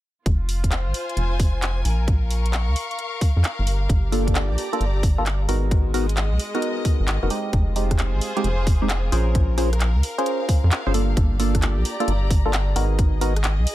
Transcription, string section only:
0.26 2.47 F4 medium
0.67 1.85 C5 medium
0.99 2.45 G#5 medium
1.85 4.41 A#4 medium
2.02 4.41 F5 medium
2.29 3.67 C#6 medium
3.67 5.49 G4 medium
4.19 5.49 D5 medium
4.52 5.49 A#5 medium
5.49 8.18 G#3 medium
5.87 8.18 D#5 medium
7.53 9.87 F4 medium
7.83 9.13 C5 medium
7.92 9.87 G#4 medium
9.12 11.65 A#4 medium
9.63 11.68 F5 medium
10.94 12.76 G4 medium
11.29 12.76 D5 medium
11.79 12.76 A#5 medium
12.76 13.74 G#4 medium
12.85 13.74 D#5 medium

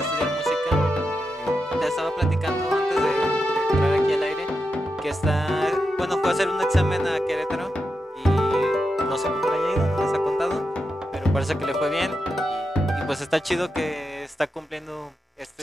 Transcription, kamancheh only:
0.00 0.22 E5 medium
0.21 0.74 D5 medium
0.72 1.46 A4 medium
1.47 1.99 B4 medium
1.97 2.22 G4 medium
2.47 2.73 F#4 medium
2.71 2.98 G4 medium
2.96 3.05 A4 medium
3.04 3.13 B4 medium
3.11 3.73 A4 medium
3.72 3.81 G4 medium
3.80 3.88 A4 medium
3.86 4.98 G4 medium

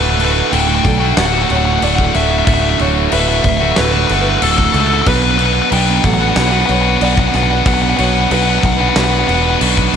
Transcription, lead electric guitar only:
0.03 0.09 B4 medium
0.10 0.17 B4 medium
0.18 0.24 B4 medium
0.25 0.32 B4 medium
0.32 0.40 B4 medium
0.40 0.47 B4 medium
0.47 0.55 B4 medium
0.52 0.60 G5 loud
0.60 0.67 G5 medium
0.67 0.74 G5 medium
0.75 0.82 G5 medium
0.83 0.91 G5 loud
0.91 0.98 G5 medium
0.98 1.05 G5 medium
1.05 1.13 G5 medium
1.18 1.25 F#5 loud
1.26 1.33 F#5 medium
1.34 1.42 F#5 medium
1.42 1.49 F#5 medium
1.49 1.56 F#5 medium
1.56 1.64 F#5 medium
1.65 1.72 F#5 medium
1.73 1.78 F#5 medium
1.79 1.87 F#5 medium
1.88 1.95 F#5 medium
1.95 2.03 F#5 medium
2.04 2.12 F#5 medium
2.15 2.23 E5 medium
2.23 2.30 E5 medium
2.31 2.38 E5 medium
2.39 2.45 E5 medium
2.45 2.53 E5 medium
2.54 2.61 E5 medium
2.62 2.69 E5 medium
2.69 2.77 E5 medium
3.13 3.19 E5 loud
3.20 3.27 E5 medium
3.28 3.35 E5 loud
3.35 3.42 E5 medium
3.42 3.49 E5 medium
3.49 3.56 E5 medium
3.57 3.64 E5 medium
3.65 3.71 E5 medium
3.72 3.79 E5 medium
3.78 3.84 B4 medium
3.85 3.92 B4 medium
3.92 4.00 B4 medium
4.00 4.07 B4 medium
4.07 4.14 B4 medium
4.14 4.21 B4 medium
4.21 4.29 B4 medium
4.29 4.37 B4 medium
4.37 4.43 B4 medium
4.43 4.50 A4 medium
4.51 4.57 A4 medium
4.57 4.64 A4 medium
4.65 4.72 A4 medium
4.72 4.79 A4 medium
4.80 4.87 A4 medium
4.87 4.93 A4 medium
4.94 5.01 A4 medium
5.02 5.08 A4 medium
5.08 5.15 B4 loud
5.16 5.22 B4 medium
5.22 5.29 B4 loud
5.31 5.37 B4 medium
5.38 5.45 B4 medium
5.46 5.53 B4 medium
5.53 5.61 B4 medium
5.62 5.69 B4 medium
5.73 6.05 G5 loud
6.05 6.13 F#5 loud
6.14 6.21 F#5 medium
6.22 6.28 F#5 medium
6.29 6.36 F#5 medium
6.37 6.43 F#5 medium
6.44 6.51 F#5 medium
6.51 6.59 F#5 medium
6.59 6.65 F#5 medium
6.66 6.74 F#5 medium
6.75 6.81 F#5 medium
6.81 6.89 F#5 medium
6.89 6.97 F#5 medium
6.97 7.04 F#5 medium
7.05 7.12 F#5 medium
7.13 7.19 F#5 loud
7.19 7.27 F#5 medium
7.28 7.35 F#5 loud
7.35 7.43 F#5 medium
7.43 7.51 F#5 loud
7.51 7.57 F#5 medium
7.58 7.66 F#5 loud
7.67 7.73 F#5 medium
7.74 7.81 F#5 medium
7.82 7.89 F#5 medium
7.89 7.96 F#5 loud
7.97 8.04 F#5 medium
8.04 8.12 F#5 medium
8.12 8.20 F#5 medium
8.21 8.28 F#5 medium
8.28 8.34 F#5 medium
8.35 8.42 F#5 loud
8.42 8.50 F#5 medium
8.50 8.58 F#5 medium
8.59 8.65 F#5 medium
8.66 8.72 F#5 medium
8.72 8.80 F#5 medium
8.81 8.88 F#5 medium
8.89 8.96 F#5 medium
8.96 9.04 F#5 medium
9.04 9.11 F#5 medium
9.12 9.19 F#5 medium
9.19 9.27 F#5 medium
9.27 9.34 F#5 medium
9.34 9.42 F#5 medium
9.43 9.50 F#5 medium
9.50 9.58 F#5 medium

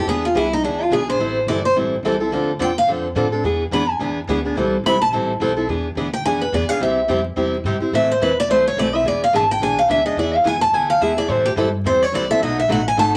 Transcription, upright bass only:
0.06 0.34 E2 medium
0.34 0.62 C2 medium
0.63 0.90 D2 medium
0.90 1.18 B1 medium
1.18 1.46 A1 medium
1.47 1.74 G1 medium
1.75 2.02 A1 medium
2.03 2.30 C2 medium
2.31 2.59 D2 medium
2.59 2.87 E2 medium
2.87 3.14 F2 medium
3.15 3.43 A2 medium
3.43 3.71 E2 medium
3.71 3.99 F2 medium
3.99 4.27 E2 medium
4.28 4.55 D2 loud
4.56 4.83 C2 loud
4.84 5.11 B1 medium
5.11 5.39 A1 medium
5.40 5.67 B1 loud
5.68 5.95 E2 medium
5.95 6.23 D2 medium
6.24 6.51 F2 medium
6.52 6.67 E2 medium
6.80 7.08 C2 medium
7.08 7.35 F2 medium
7.36 7.63 E2 medium
7.64 7.79 G#2 medium
7.80 muted upright bass stroke soft
7.92 8.20 A2 medium
8.20 8.48 E2 medium
8.48 8.76 C2 medium
8.77 9.04 B1 medium
9.04 9.32 E1 medium
9.33 9.59 G#1 medium
9.60 9.87 B1 medium
9.88 10.15 D2 medium
10.16 10.44 E2 medium
10.44 10.71 F2 medium
10.72 11.00 D2 medium
11.00 11.28 E2 medium
11.28 11.55 A2 medium
11.56 11.84 G2 loud
11.84 12.12 E2 medium
12.12 12.40 C2 medium
12.40 12.67 B1 medium
12.68 12.96 A1 medium
12.96 13.16 G#1 medium

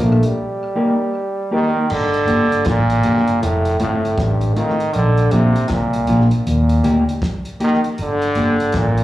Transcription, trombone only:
0.02 0.28 A3 medium
0.26 1.53 G3 medium
1.54 1.93 D#3 loud
1.92 2.68 D3 loud
2.67 3.43 A#2 loud
3.42 3.79 A2 loud
3.80 4.15 A2 loud
4.19 4.57 G2 medium
4.55 4.96 D#3 loud
4.94 5.33 D3 loud
5.32 5.72 C3 loud
5.70 6.22 A#2 loud
6.47 7.19 A#2 medium
7.64 7.80 D#3 loud
8.02 8.79 D3 loud
8.77 9.03 A#2 loud

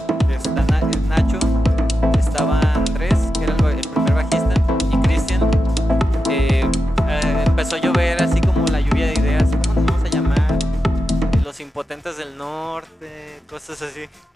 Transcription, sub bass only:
0.57 0.65 A1 medium
0.69 0.77 E1 medium
0.93 1.35 G1 medium
1.41 2.32 A1 loud
2.51 2.59 A1 loud
2.75 3.65 E1 loud
4.44 4.52 A1 medium
4.56 4.64 E1 medium
4.80 5.22 G1 medium
5.29 6.19 A1 loud
6.38 6.46 A1 loud
6.62 7.52 E1 loud
8.31 8.39 A1 medium
8.43 8.52 E1 medium
8.67 9.10 G1 medium
9.16 10.06 A1 loud
10.25 10.33 A1 medium
10.49 11.39 E1 loud

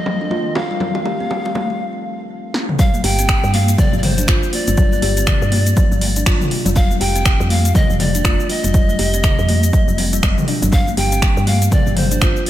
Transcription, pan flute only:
0.00 0.58 D#5 loud
0.56 2.30 F5 loud
2.79 3.06 F5 loud
3.04 3.55 G5 loud
3.54 3.80 F5 loud
3.79 3.97 D5 loud
3.98 4.05 D5 medium
4.04 4.53 C5 medium
4.53 6.47 D5 loud
6.76 6.99 F5 loud
7.00 7.52 G5 loud
7.50 7.77 F5 loud
7.75 8.01 D#5 loud
8.00 8.51 D5 loud
8.50 10.48 D#5 loud
10.73 10.96 F5 loud
10.98 11.49 G5 loud
11.47 11.72 F5 loud
11.72 11.99 D5 loud
11.97 12.46 C5 loud

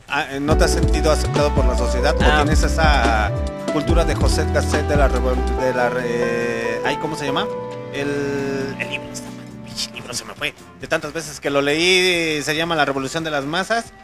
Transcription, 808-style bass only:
0.51 0.82 B1 loud
0.83 1.27 B1 loud
1.25 1.42 D3 loud
1.41 1.56 B1 loud
1.57 2.18 B1 loud
2.20 2.43 C2 loud
2.41 2.51 C3 medium
2.52 2.82 C2 loud
2.84 3.27 C2 loud
3.26 3.38 C3 loud
3.36 3.46 C2 loud
3.89 4.12 E1 loud
4.10 4.20 B2 loud
4.21 4.92 E2 loud
4.95 5.56 B1 loud

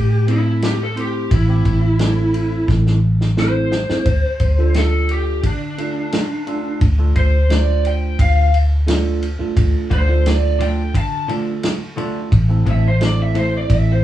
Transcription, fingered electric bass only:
0.00 1.27 A2 loud
1.31 1.63 A1 loud
1.65 2.65 A1 medium
2.68 3.85 A1 loud
3.90 muted fingered electric bass stroke soft
4.05 4.22 D2 medium
4.40 5.39 D2 medium
5.43 6.77 D3 loud
6.81 7.13 D2 loud
7.15 8.15 D2 medium
8.19 9.36 D2 loud
9.40 muted fingered electric bass stroke soft
9.56 9.73 D2 medium
9.91 10.90 D2 medium
10.94 12.28 D3 loud
12.32 12.64 A1 loud
12.66 13.66 A1 medium
13.70 14.02 A1 loud

